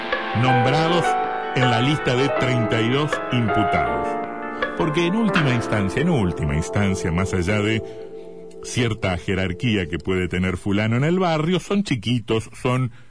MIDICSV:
0, 0, Header, 1, 6, 480
1, 0, Start_track
1, 0, Key_signature, -1, "major"
1, 0, Tempo, 750000
1, 1514, Time_signature, 4, 2, 24, 8
1, 7106, End_track
2, 0, Start_track
2, 0, Title_t, "Ambient pad"
2, 0, Program_c, 0, 92
2, 0, Note_on_c, 0, 41, 79
2, 0, Note_on_c, 0, 64, 67
2, 0, Note_on_c, 0, 69, 72
2, 0, Note_on_c, 0, 79, 87
2, 545, Note_off_c, 0, 41, 0
2, 545, Note_off_c, 0, 64, 0
2, 545, Note_off_c, 0, 79, 0
2, 551, Note_on_c, 0, 71, 78
2, 552, Note_on_c, 0, 43, 70
2, 552, Note_on_c, 0, 66, 66
2, 1495, Note_off_c, 0, 69, 0
2, 1503, Note_off_c, 0, 43, 0
2, 1503, Note_off_c, 0, 66, 0
2, 1503, Note_off_c, 0, 71, 0
2, 1511, Note_on_c, 0, 68, 80
2, 1512, Note_on_c, 0, 40, 77
2, 1514, Note_on_c, 0, 54, 70
2, 1514, Note_on_c, 0, 66, 70
2, 2463, Note_off_c, 0, 68, 0
2, 2464, Note_off_c, 0, 40, 0
2, 2465, Note_off_c, 0, 54, 0
2, 2465, Note_off_c, 0, 66, 0
2, 2475, Note_on_c, 0, 46, 73
2, 2475, Note_on_c, 0, 72, 75
2, 2476, Note_on_c, 0, 60, 66
2, 2476, Note_on_c, 0, 62, 65
2, 3425, Note_off_c, 0, 46, 0
2, 3425, Note_off_c, 0, 60, 0
2, 3425, Note_off_c, 0, 62, 0
2, 3425, Note_off_c, 0, 72, 0
2, 3435, Note_on_c, 0, 53, 75
2, 3435, Note_on_c, 0, 69, 88
2, 3436, Note_on_c, 0, 67, 69
2, 3436, Note_on_c, 0, 76, 69
2, 5841, Note_off_c, 0, 53, 0
2, 5841, Note_off_c, 0, 67, 0
2, 5841, Note_off_c, 0, 69, 0
2, 5841, Note_off_c, 0, 76, 0
2, 7106, End_track
3, 0, Start_track
3, 0, Title_t, "Grand piano"
3, 0, Program_c, 1, 0
3, 0, Control_c, 1, 64, 127
3, 0, Note_on_c, 1, 53, 57
3, 0, Note_on_c, 1, 57, 50
3, 0, Note_on_c, 1, 64, 62
3, 0, Note_on_c, 1, 72, 76
3, 0, Note_on_c, 1, 79, 100
3, 306, Note_off_c, 1, 79, 0
3, 306, Note_on_c, 1, 79, 106
3, 319, Note_on_c, 1, 71, 80
3, 553, Note_on_c, 1, 55, 51
3, 556, Note_on_c, 1, 59, 45
3, 561, Note_on_c, 1, 66, 56
3, 562, Note_off_c, 1, 64, 0
3, 562, Control_c, 1, 64, 0
3, 563, Note_off_c, 1, 72, 0
3, 564, Note_off_c, 1, 53, 0
3, 566, Note_off_c, 1, 57, 0
3, 651, Note_off_c, 1, 71, 0
3, 665, Note_on_c, 1, 78, 109
3, 675, Control_c, 1, 64, 127
3, 679, Note_on_c, 1, 69, 75
3, 681, Note_off_c, 1, 79, 0
3, 1011, Note_off_c, 1, 69, 0
3, 1021, Note_off_c, 1, 78, 0
3, 1031, Note_on_c, 1, 78, 96
3, 1042, Note_on_c, 1, 69, 74
3, 1448, Note_off_c, 1, 69, 0
3, 1463, Note_on_c, 1, 75, 67
3, 1481, Note_off_c, 1, 78, 0
3, 1488, Note_off_c, 1, 55, 0
3, 1490, Note_off_c, 1, 59, 0
3, 1492, Note_off_c, 1, 66, 0
3, 1511, Note_off_c, 1, 75, 0
3, 1512, Note_on_c, 1, 76, 90
3, 1513, Note_on_c, 1, 52, 58
3, 1518, Note_on_c, 1, 54, 51
3, 1520, Note_on_c, 1, 51, 61
3, 1523, Note_on_c, 1, 68, 69
3, 1524, Control_c, 1, 64, 0
3, 1620, Control_c, 1, 64, 127
3, 2213, Note_off_c, 1, 68, 0
3, 2229, Note_on_c, 1, 77, 81
3, 2240, Note_on_c, 1, 68, 62
3, 2255, Note_off_c, 1, 76, 0
3, 2448, Note_off_c, 1, 52, 0
3, 2451, Note_off_c, 1, 54, 0
3, 2452, Note_off_c, 1, 51, 0
3, 2470, Note_on_c, 1, 46, 51
3, 2475, Note_on_c, 1, 57, 46
3, 2478, Note_on_c, 1, 62, 58
3, 2482, Control_c, 1, 64, 0
3, 2581, Control_c, 1, 64, 127
3, 3166, Note_off_c, 1, 77, 0
3, 3172, Note_off_c, 1, 68, 0
3, 3379, Note_on_c, 1, 55, 81
3, 3405, Note_on_c, 1, 60, 71
3, 3406, Note_off_c, 1, 46, 0
3, 3409, Note_off_c, 1, 57, 0
3, 3411, Note_off_c, 1, 62, 0
3, 3434, Note_on_c, 1, 64, 69
3, 3442, Control_c, 1, 64, 0
3, 3461, Note_on_c, 1, 65, 68
3, 3488, Note_on_c, 1, 69, 85
3, 3546, Control_c, 1, 64, 127
3, 6261, Note_off_c, 1, 55, 0
3, 6274, Note_off_c, 1, 60, 0
3, 6288, Note_off_c, 1, 64, 0
3, 6302, Note_off_c, 1, 65, 0
3, 6316, Note_off_c, 1, 69, 0
3, 6964, Control_c, 1, 64, 0
3, 7106, End_track
4, 0, Start_track
4, 0, Title_t, "Clean electric guitar"
4, 0, Program_c, 2, 27
4, 0, Note_on_c, 2, 53, 82
4, 0, Note_on_c, 2, 57, 63
4, 0, Note_on_c, 2, 64, 59
4, 0, Note_on_c, 2, 69, 60
4, 70, Note_off_c, 2, 57, 0
4, 72, Note_on_c, 2, 57, 70
4, 190, Note_off_c, 2, 69, 0
4, 192, Note_on_c, 2, 67, 64
4, 306, Note_off_c, 2, 64, 0
4, 314, Note_on_c, 2, 64, 58
4, 427, Note_off_c, 2, 67, 0
4, 435, Note_on_c, 2, 67, 62
4, 550, Note_off_c, 2, 57, 0
4, 553, Note_on_c, 2, 55, 80
4, 602, Note_off_c, 2, 53, 0
4, 602, Note_off_c, 2, 64, 0
4, 602, Note_off_c, 2, 67, 0
4, 673, Note_on_c, 2, 66, 57
4, 795, Note_on_c, 2, 59, 58
4, 912, Note_off_c, 2, 66, 0
4, 914, Note_on_c, 2, 66, 57
4, 1031, Note_off_c, 2, 59, 0
4, 1034, Note_on_c, 2, 59, 65
4, 1156, Note_on_c, 2, 69, 62
4, 1268, Note_off_c, 2, 66, 0
4, 1276, Note_on_c, 2, 66, 55
4, 1387, Note_off_c, 2, 69, 0
4, 1395, Note_on_c, 2, 69, 64
4, 1514, Note_on_c, 2, 52, 84
4, 1562, Note_off_c, 2, 55, 0
4, 1562, Note_off_c, 2, 59, 0
4, 1563, Note_off_c, 2, 66, 0
4, 1563, Note_off_c, 2, 69, 0
4, 1634, Note_on_c, 2, 63, 57
4, 1755, Note_on_c, 2, 56, 61
4, 1866, Note_off_c, 2, 63, 0
4, 1874, Note_on_c, 2, 63, 61
4, 1985, Note_off_c, 2, 56, 0
4, 1993, Note_on_c, 2, 56, 64
4, 2113, Note_on_c, 2, 66, 56
4, 2225, Note_off_c, 2, 63, 0
4, 2233, Note_on_c, 2, 63, 60
4, 2345, Note_off_c, 2, 66, 0
4, 2353, Note_on_c, 2, 66, 61
4, 2471, Note_off_c, 2, 56, 0
4, 2474, Note_on_c, 2, 58, 81
4, 2521, Note_off_c, 2, 63, 0
4, 2521, Note_off_c, 2, 66, 0
4, 2522, Note_off_c, 2, 52, 0
4, 2594, Note_on_c, 2, 69, 54
4, 2712, Note_on_c, 2, 62, 57
4, 2829, Note_off_c, 2, 69, 0
4, 2832, Note_on_c, 2, 69, 55
4, 2946, Note_off_c, 2, 62, 0
4, 2953, Note_on_c, 2, 62, 61
4, 3072, Note_on_c, 2, 72, 60
4, 3189, Note_off_c, 2, 69, 0
4, 3191, Note_on_c, 2, 69, 54
4, 3309, Note_off_c, 2, 72, 0
4, 3312, Note_on_c, 2, 72, 62
4, 3418, Note_on_c, 2, 53, 73
4, 3433, Note_off_c, 2, 58, 0
4, 3435, Note_on_c, 2, 57, 74
4, 3447, Note_off_c, 2, 62, 0
4, 3449, Note_on_c, 2, 64, 82
4, 3459, Note_off_c, 2, 69, 0
4, 3462, Note_on_c, 2, 67, 83
4, 5552, Note_off_c, 2, 72, 0
4, 6306, Note_off_c, 2, 53, 0
4, 6315, Note_off_c, 2, 57, 0
4, 6322, Note_off_c, 2, 64, 0
4, 6328, Note_off_c, 2, 67, 0
4, 7106, End_track
5, 0, Start_track
5, 0, Title_t, "Downlifter"
5, 0, Program_c, 3, 103
5, 0, Note_on_c, 3, 60, 74
5, 3434, Note_off_c, 3, 60, 0
5, 7106, End_track
6, 0, Start_track
6, 0, Title_t, "Drums"
6, 80, Note_on_c, 9, 37, 110
6, 144, Note_off_c, 9, 37, 0
6, 794, Note_on_c, 9, 36, 96
6, 858, Note_off_c, 9, 36, 0
6, 1041, Note_on_c, 9, 37, 97
6, 1105, Note_off_c, 9, 37, 0
6, 1513, Note_on_c, 9, 36, 101
6, 1577, Note_off_c, 9, 36, 0
6, 1873, Note_on_c, 9, 36, 78
6, 1937, Note_off_c, 9, 36, 0
6, 2000, Note_on_c, 9, 37, 101
6, 2064, Note_off_c, 9, 37, 0
6, 2714, Note_on_c, 9, 36, 89
6, 2778, Note_off_c, 9, 36, 0
6, 2960, Note_on_c, 9, 37, 96
6, 3024, Note_off_c, 9, 37, 0
6, 3433, Note_on_c, 9, 36, 99
6, 3433, Note_on_c, 9, 39, 82
6, 3433, Note_on_c, 9, 43, 96
6, 3497, Note_off_c, 9, 36, 0
6, 3497, Note_off_c, 9, 39, 0
6, 3497, Note_off_c, 9, 43, 0
6, 7106, End_track
0, 0, End_of_file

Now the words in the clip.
nombrados en la lista de 32 imputados. porque en última instancia, en última instancia, más allá de cierta jerarquía que puede tener fulano en el barrio, son chiquitos, son